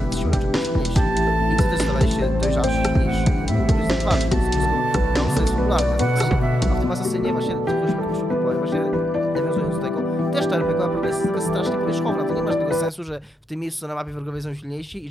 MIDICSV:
0, 0, Header, 1, 7, 480
1, 0, Start_track
1, 0, Key_signature, 1, "minor"
1, 0, Tempo, 419580
1, 1097, Time_signature, 4, 2, 24, 8
1, 14742, End_track
2, 0, Start_track
2, 0, Title_t, "Flute"
2, 0, Program_c, 0, 73
2, 1098, Note_on_c, 0, 81, 118
2, 2492, Note_off_c, 0, 81, 0
2, 3016, Note_on_c, 0, 79, 102
2, 3468, Note_off_c, 0, 79, 0
2, 3499, Note_on_c, 0, 78, 86
2, 3950, Note_off_c, 0, 78, 0
2, 3977, Note_on_c, 0, 76, 90
2, 4891, Note_off_c, 0, 76, 0
2, 4938, Note_on_c, 0, 81, 114
2, 6332, Note_off_c, 0, 81, 0
2, 6857, Note_on_c, 0, 78, 112
2, 7308, Note_off_c, 0, 78, 0
2, 7338, Note_on_c, 0, 76, 83
2, 7789, Note_off_c, 0, 76, 0
2, 14742, End_track
3, 0, Start_track
3, 0, Title_t, "Grand piano"
3, 0, Program_c, 1, 0
3, 0, Note_on_c, 1, 71, 99
3, 330, Note_off_c, 1, 71, 0
3, 382, Note_on_c, 1, 67, 89
3, 565, Note_off_c, 1, 67, 0
3, 617, Note_on_c, 1, 71, 91
3, 1068, Note_off_c, 1, 71, 0
3, 1097, Note_on_c, 1, 67, 97
3, 1435, Note_off_c, 1, 67, 0
3, 1455, Note_on_c, 1, 69, 76
3, 1795, Note_off_c, 1, 69, 0
3, 1822, Note_on_c, 1, 71, 94
3, 2271, Note_off_c, 1, 71, 0
3, 2295, Note_on_c, 1, 69, 76
3, 2481, Note_off_c, 1, 69, 0
3, 2537, Note_on_c, 1, 72, 81
3, 2722, Note_off_c, 1, 72, 0
3, 2772, Note_on_c, 1, 74, 81
3, 2959, Note_off_c, 1, 74, 0
3, 3015, Note_on_c, 1, 72, 92
3, 4170, Note_off_c, 1, 72, 0
3, 4220, Note_on_c, 1, 69, 79
3, 4404, Note_off_c, 1, 69, 0
3, 4460, Note_on_c, 1, 72, 80
3, 4910, Note_off_c, 1, 72, 0
3, 4933, Note_on_c, 1, 66, 109
3, 5273, Note_off_c, 1, 66, 0
3, 5297, Note_on_c, 1, 69, 79
3, 5636, Note_off_c, 1, 69, 0
3, 5655, Note_on_c, 1, 71, 84
3, 6107, Note_off_c, 1, 71, 0
3, 6139, Note_on_c, 1, 69, 83
3, 6323, Note_off_c, 1, 69, 0
3, 6382, Note_on_c, 1, 71, 86
3, 6565, Note_off_c, 1, 71, 0
3, 6618, Note_on_c, 1, 74, 94
3, 6803, Note_off_c, 1, 74, 0
3, 6858, Note_on_c, 1, 71, 98
3, 8012, Note_off_c, 1, 71, 0
3, 8060, Note_on_c, 1, 66, 86
3, 8244, Note_off_c, 1, 66, 0
3, 8290, Note_on_c, 1, 69, 83
3, 8745, Note_off_c, 1, 69, 0
3, 8774, Note_on_c, 1, 67, 105
3, 9114, Note_off_c, 1, 67, 0
3, 9132, Note_on_c, 1, 69, 78
3, 9473, Note_off_c, 1, 69, 0
3, 9497, Note_on_c, 1, 71, 85
3, 9948, Note_off_c, 1, 71, 0
3, 9975, Note_on_c, 1, 67, 81
3, 10161, Note_off_c, 1, 67, 0
3, 10214, Note_on_c, 1, 71, 83
3, 10400, Note_off_c, 1, 71, 0
3, 10461, Note_on_c, 1, 74, 80
3, 10645, Note_off_c, 1, 74, 0
3, 10697, Note_on_c, 1, 71, 91
3, 11851, Note_off_c, 1, 71, 0
3, 11901, Note_on_c, 1, 67, 83
3, 12085, Note_off_c, 1, 67, 0
3, 12133, Note_on_c, 1, 71, 86
3, 12586, Note_off_c, 1, 71, 0
3, 12620, Note_on_c, 1, 67, 102
3, 12957, Note_off_c, 1, 67, 0
3, 12975, Note_on_c, 1, 69, 81
3, 13315, Note_off_c, 1, 69, 0
3, 13337, Note_on_c, 1, 71, 83
3, 13788, Note_off_c, 1, 71, 0
3, 13818, Note_on_c, 1, 67, 83
3, 14003, Note_off_c, 1, 67, 0
3, 14062, Note_on_c, 1, 71, 76
3, 14245, Note_off_c, 1, 71, 0
3, 14299, Note_on_c, 1, 74, 89
3, 14483, Note_off_c, 1, 74, 0
3, 14535, Note_on_c, 1, 71, 98
3, 14742, Note_off_c, 1, 71, 0
3, 14742, End_track
4, 0, Start_track
4, 0, Title_t, "Analog synth pad"
4, 0, Program_c, 2, 89
4, 0, Note_on_c, 2, 52, 82
4, 0, Note_on_c, 2, 64, 77
4, 0, Note_on_c, 2, 67, 74
4, 0, Note_on_c, 2, 74, 92
4, 1051, Note_off_c, 2, 52, 0
4, 1051, Note_off_c, 2, 74, 0
4, 1097, Note_on_c, 2, 57, 83
4, 1097, Note_on_c, 2, 60, 91
4, 4891, Note_off_c, 2, 64, 0
4, 4891, Note_off_c, 2, 67, 0
4, 4898, Note_off_c, 2, 57, 0
4, 4898, Note_off_c, 2, 60, 0
4, 4937, Note_on_c, 2, 66, 78
4, 4937, Note_on_c, 2, 69, 76
4, 4938, Note_on_c, 2, 59, 83
4, 4938, Note_on_c, 2, 74, 94
4, 8739, Note_off_c, 2, 59, 0
4, 8739, Note_off_c, 2, 66, 0
4, 8739, Note_off_c, 2, 69, 0
4, 8739, Note_off_c, 2, 74, 0
4, 8777, Note_on_c, 2, 52, 87
4, 8777, Note_on_c, 2, 64, 76
4, 8777, Note_on_c, 2, 67, 76
4, 8777, Note_on_c, 2, 74, 92
4, 14742, Note_off_c, 2, 52, 0
4, 14742, Note_off_c, 2, 64, 0
4, 14742, Note_off_c, 2, 67, 0
4, 14742, Note_off_c, 2, 74, 0
4, 14742, End_track
5, 0, Start_track
5, 0, Title_t, "Felt piano"
5, 0, Program_c, 3, 0
5, 0, Control_c, 3, 64, 127
5, 0, Note_on_c, 3, 52, 89
5, 0, Note_on_c, 3, 55, 89
5, 0, Note_on_c, 3, 59, 88
5, 0, Note_on_c, 3, 62, 89
5, 0, Note_on_c, 3, 64, 86
5, 119, Note_off_c, 3, 52, 0
5, 136, Note_on_c, 3, 52, 96
5, 137, Note_off_c, 3, 64, 0
5, 378, Note_off_c, 3, 62, 0
5, 378, Note_on_c, 3, 62, 88
5, 599, Note_off_c, 3, 52, 0
5, 617, Note_off_c, 3, 55, 0
5, 617, Note_on_c, 3, 52, 89
5, 859, Note_on_c, 3, 64, 89
5, 1097, Note_off_c, 3, 52, 0
5, 1097, Note_off_c, 3, 62, 0
5, 1097, Note_on_c, 3, 45, 83
5, 1098, Note_off_c, 3, 59, 0
5, 1098, Note_off_c, 3, 64, 0
5, 1114, Control_c, 3, 64, 0
5, 1282, Control_c, 3, 64, 127
5, 1336, Note_on_c, 3, 52, 85
5, 1561, Note_off_c, 3, 45, 0
5, 1578, Note_on_c, 3, 45, 82
5, 1816, Note_on_c, 3, 55, 88
5, 2041, Note_off_c, 3, 45, 0
5, 2058, Note_on_c, 3, 45, 93
5, 2294, Note_on_c, 3, 57, 96
5, 2520, Note_off_c, 3, 45, 0
5, 2536, Note_off_c, 3, 52, 0
5, 2537, Note_on_c, 3, 45, 87
5, 2779, Note_on_c, 3, 60, 87
5, 3001, Note_off_c, 3, 45, 0
5, 3017, Note_off_c, 3, 55, 0
5, 3018, Note_on_c, 3, 45, 94
5, 3257, Note_on_c, 3, 52, 81
5, 3479, Note_off_c, 3, 45, 0
5, 3496, Note_off_c, 3, 57, 0
5, 3496, Note_on_c, 3, 45, 84
5, 3737, Note_on_c, 3, 55, 85
5, 3960, Note_off_c, 3, 45, 0
5, 3977, Note_on_c, 3, 45, 94
5, 3978, Note_off_c, 3, 60, 0
5, 4218, Note_on_c, 3, 57, 85
5, 4441, Note_off_c, 3, 45, 0
5, 4457, Note_off_c, 3, 52, 0
5, 4458, Note_on_c, 3, 45, 88
5, 4698, Note_on_c, 3, 60, 91
5, 4937, Note_off_c, 3, 55, 0
5, 4938, Note_off_c, 3, 45, 0
5, 4938, Note_off_c, 3, 57, 0
5, 4938, Note_off_c, 3, 60, 0
5, 4938, Note_on_c, 3, 47, 93
5, 4954, Control_c, 3, 64, 0
5, 5134, Control_c, 3, 64, 127
5, 5179, Note_on_c, 3, 50, 87
5, 5400, Note_off_c, 3, 47, 0
5, 5417, Note_on_c, 3, 47, 84
5, 5658, Note_on_c, 3, 54, 84
5, 5882, Note_off_c, 3, 47, 0
5, 5899, Note_on_c, 3, 47, 95
5, 6135, Note_on_c, 3, 57, 85
5, 6360, Note_off_c, 3, 47, 0
5, 6377, Note_on_c, 3, 47, 84
5, 6378, Note_off_c, 3, 50, 0
5, 6618, Note_on_c, 3, 59, 88
5, 6840, Note_off_c, 3, 47, 0
5, 6858, Note_off_c, 3, 54, 0
5, 6858, Note_on_c, 3, 47, 98
5, 7095, Note_on_c, 3, 50, 82
5, 7321, Note_off_c, 3, 47, 0
5, 7336, Note_off_c, 3, 57, 0
5, 7338, Note_on_c, 3, 47, 79
5, 7578, Note_on_c, 3, 54, 88
5, 7801, Note_off_c, 3, 47, 0
5, 7817, Note_off_c, 3, 59, 0
5, 7819, Note_on_c, 3, 47, 92
5, 8057, Note_on_c, 3, 57, 85
5, 8278, Note_off_c, 3, 47, 0
5, 8296, Note_off_c, 3, 50, 0
5, 8296, Note_on_c, 3, 47, 84
5, 8536, Note_on_c, 3, 59, 80
5, 8776, Note_off_c, 3, 47, 0
5, 8777, Note_off_c, 3, 54, 0
5, 8777, Note_off_c, 3, 57, 0
5, 8777, Note_off_c, 3, 59, 0
5, 8778, Note_on_c, 3, 52, 99
5, 8790, Control_c, 3, 64, 0
5, 8973, Control_c, 3, 64, 127
5, 9019, Note_on_c, 3, 55, 87
5, 9241, Note_off_c, 3, 52, 0
5, 9258, Note_on_c, 3, 52, 87
5, 9496, Note_on_c, 3, 59, 84
5, 9719, Note_off_c, 3, 52, 0
5, 9736, Note_on_c, 3, 52, 97
5, 9978, Note_on_c, 3, 62, 96
5, 10202, Note_off_c, 3, 52, 0
5, 10218, Note_off_c, 3, 55, 0
5, 10219, Note_on_c, 3, 52, 90
5, 10455, Note_on_c, 3, 64, 95
5, 10679, Note_off_c, 3, 52, 0
5, 10696, Note_on_c, 3, 52, 91
5, 10697, Note_off_c, 3, 59, 0
5, 10937, Note_on_c, 3, 55, 88
5, 11159, Note_off_c, 3, 52, 0
5, 11177, Note_on_c, 3, 52, 87
5, 11178, Note_off_c, 3, 62, 0
5, 11417, Note_on_c, 3, 59, 84
5, 11637, Note_off_c, 3, 52, 0
5, 11655, Note_on_c, 3, 52, 93
5, 11656, Note_off_c, 3, 64, 0
5, 11899, Note_on_c, 3, 62, 83
5, 12119, Note_off_c, 3, 52, 0
5, 12136, Note_on_c, 3, 52, 82
5, 12137, Note_off_c, 3, 55, 0
5, 12379, Note_on_c, 3, 64, 93
5, 12599, Note_off_c, 3, 52, 0
5, 12617, Note_off_c, 3, 59, 0
5, 12617, Note_on_c, 3, 52, 91
5, 12857, Note_on_c, 3, 55, 84
5, 13080, Note_off_c, 3, 52, 0
5, 13098, Note_off_c, 3, 62, 0
5, 13098, Note_on_c, 3, 52, 84
5, 13339, Note_on_c, 3, 59, 82
5, 13561, Note_off_c, 3, 52, 0
5, 13578, Note_off_c, 3, 64, 0
5, 13578, Note_on_c, 3, 52, 98
5, 13818, Note_on_c, 3, 62, 89
5, 14041, Note_off_c, 3, 52, 0
5, 14057, Note_off_c, 3, 55, 0
5, 14059, Note_on_c, 3, 52, 83
5, 14297, Note_on_c, 3, 64, 86
5, 14519, Note_off_c, 3, 52, 0
5, 14537, Note_on_c, 3, 52, 94
5, 14538, Note_off_c, 3, 59, 0
5, 14742, Note_off_c, 3, 52, 0
5, 14742, Note_off_c, 3, 62, 0
5, 14742, Note_off_c, 3, 64, 0
5, 14742, End_track
6, 0, Start_track
6, 0, Title_t, "808-style bass"
6, 0, Program_c, 4, 38
6, 0, Note_on_c, 4, 28, 110
6, 257, Note_on_c, 4, 40, 100
6, 274, Note_off_c, 4, 28, 0
6, 371, Note_off_c, 4, 40, 0
6, 377, Note_on_c, 4, 28, 102
6, 608, Note_off_c, 4, 28, 0
6, 857, Note_on_c, 4, 28, 107
6, 1088, Note_off_c, 4, 28, 0
6, 1097, Note_on_c, 4, 33, 111
6, 1788, Note_off_c, 4, 33, 0
6, 1816, Note_on_c, 4, 33, 106
6, 2277, Note_off_c, 4, 33, 0
6, 2297, Note_on_c, 4, 33, 106
6, 3334, Note_off_c, 4, 33, 0
6, 3378, Note_on_c, 4, 33, 99
6, 3723, Note_off_c, 4, 33, 0
6, 3736, Note_on_c, 4, 33, 111
6, 3977, Note_on_c, 4, 45, 102
6, 3994, Note_off_c, 4, 33, 0
6, 4097, Note_on_c, 4, 33, 102
6, 4114, Note_off_c, 4, 45, 0
6, 4211, Note_off_c, 4, 33, 0
6, 4217, Note_on_c, 4, 33, 108
6, 4678, Note_off_c, 4, 33, 0
6, 4697, Note_on_c, 4, 33, 108
6, 4928, Note_off_c, 4, 33, 0
6, 4937, Note_on_c, 4, 35, 113
6, 5398, Note_off_c, 4, 35, 0
6, 5656, Note_on_c, 4, 35, 109
6, 6017, Note_on_c, 4, 50, 103
6, 6034, Note_off_c, 4, 35, 0
6, 6131, Note_off_c, 4, 50, 0
6, 6137, Note_on_c, 4, 35, 110
6, 6857, Note_on_c, 4, 47, 100
6, 6874, Note_off_c, 4, 35, 0
6, 7199, Note_off_c, 4, 47, 0
6, 7217, Note_on_c, 4, 47, 103
6, 7563, Note_off_c, 4, 47, 0
6, 7576, Note_on_c, 4, 35, 106
6, 7817, Note_off_c, 4, 35, 0
6, 14742, End_track
7, 0, Start_track
7, 0, Title_t, "Drums"
7, 139, Note_on_c, 9, 42, 72
7, 253, Note_off_c, 9, 42, 0
7, 377, Note_on_c, 9, 36, 97
7, 379, Note_on_c, 9, 42, 78
7, 492, Note_off_c, 9, 36, 0
7, 493, Note_off_c, 9, 42, 0
7, 617, Note_on_c, 9, 38, 103
7, 731, Note_off_c, 9, 38, 0
7, 739, Note_on_c, 9, 42, 71
7, 853, Note_off_c, 9, 42, 0
7, 973, Note_on_c, 9, 42, 79
7, 1087, Note_off_c, 9, 42, 0
7, 1096, Note_on_c, 9, 42, 86
7, 1097, Note_on_c, 9, 36, 114
7, 1211, Note_off_c, 9, 36, 0
7, 1211, Note_off_c, 9, 42, 0
7, 1335, Note_on_c, 9, 42, 90
7, 1449, Note_off_c, 9, 42, 0
7, 1812, Note_on_c, 9, 42, 86
7, 1816, Note_on_c, 9, 36, 98
7, 1816, Note_on_c, 9, 37, 95
7, 1927, Note_off_c, 9, 42, 0
7, 1930, Note_off_c, 9, 37, 0
7, 1931, Note_off_c, 9, 36, 0
7, 2056, Note_on_c, 9, 38, 108
7, 2059, Note_on_c, 9, 42, 72
7, 2171, Note_off_c, 9, 38, 0
7, 2173, Note_off_c, 9, 42, 0
7, 2297, Note_on_c, 9, 36, 101
7, 2299, Note_on_c, 9, 42, 70
7, 2412, Note_off_c, 9, 36, 0
7, 2413, Note_off_c, 9, 42, 0
7, 2415, Note_on_c, 9, 42, 95
7, 2530, Note_off_c, 9, 42, 0
7, 2777, Note_on_c, 9, 42, 85
7, 2892, Note_off_c, 9, 42, 0
7, 3016, Note_on_c, 9, 42, 86
7, 3131, Note_off_c, 9, 42, 0
7, 3255, Note_on_c, 9, 42, 85
7, 3257, Note_on_c, 9, 37, 103
7, 3369, Note_off_c, 9, 42, 0
7, 3372, Note_off_c, 9, 37, 0
7, 3378, Note_on_c, 9, 36, 96
7, 3492, Note_off_c, 9, 36, 0
7, 3733, Note_on_c, 9, 42, 86
7, 3736, Note_on_c, 9, 36, 102
7, 3847, Note_off_c, 9, 42, 0
7, 3851, Note_off_c, 9, 36, 0
7, 3979, Note_on_c, 9, 42, 72
7, 4093, Note_off_c, 9, 42, 0
7, 4217, Note_on_c, 9, 36, 101
7, 4219, Note_on_c, 9, 42, 76
7, 4332, Note_off_c, 9, 36, 0
7, 4333, Note_off_c, 9, 42, 0
7, 4457, Note_on_c, 9, 38, 104
7, 4572, Note_off_c, 9, 38, 0
7, 4579, Note_on_c, 9, 42, 71
7, 4693, Note_off_c, 9, 42, 0
7, 4697, Note_on_c, 9, 38, 70
7, 4698, Note_on_c, 9, 46, 61
7, 4812, Note_off_c, 9, 38, 0
7, 4812, Note_off_c, 9, 46, 0
7, 4813, Note_on_c, 9, 42, 79
7, 4928, Note_off_c, 9, 42, 0
7, 4937, Note_on_c, 9, 36, 116
7, 4937, Note_on_c, 9, 42, 83
7, 5051, Note_off_c, 9, 42, 0
7, 5052, Note_off_c, 9, 36, 0
7, 5175, Note_on_c, 9, 42, 89
7, 5290, Note_off_c, 9, 42, 0
7, 5653, Note_on_c, 9, 42, 86
7, 5657, Note_on_c, 9, 36, 99
7, 5657, Note_on_c, 9, 37, 95
7, 5768, Note_off_c, 9, 42, 0
7, 5771, Note_off_c, 9, 36, 0
7, 5771, Note_off_c, 9, 37, 0
7, 5897, Note_on_c, 9, 38, 111
7, 5899, Note_on_c, 9, 42, 71
7, 6011, Note_off_c, 9, 38, 0
7, 6014, Note_off_c, 9, 42, 0
7, 6137, Note_on_c, 9, 36, 99
7, 6139, Note_on_c, 9, 42, 72
7, 6252, Note_off_c, 9, 36, 0
7, 6253, Note_off_c, 9, 42, 0
7, 6256, Note_on_c, 9, 42, 92
7, 6370, Note_off_c, 9, 42, 0
7, 6618, Note_on_c, 9, 42, 86
7, 6732, Note_off_c, 9, 42, 0
7, 6856, Note_on_c, 9, 42, 87
7, 6970, Note_off_c, 9, 42, 0
7, 7095, Note_on_c, 9, 42, 87
7, 7097, Note_on_c, 9, 37, 102
7, 7209, Note_off_c, 9, 42, 0
7, 7212, Note_off_c, 9, 37, 0
7, 7217, Note_on_c, 9, 36, 95
7, 7332, Note_off_c, 9, 36, 0
7, 7573, Note_on_c, 9, 42, 85
7, 7576, Note_on_c, 9, 36, 99
7, 7687, Note_off_c, 9, 42, 0
7, 7691, Note_off_c, 9, 36, 0
7, 14742, End_track
0, 0, End_of_file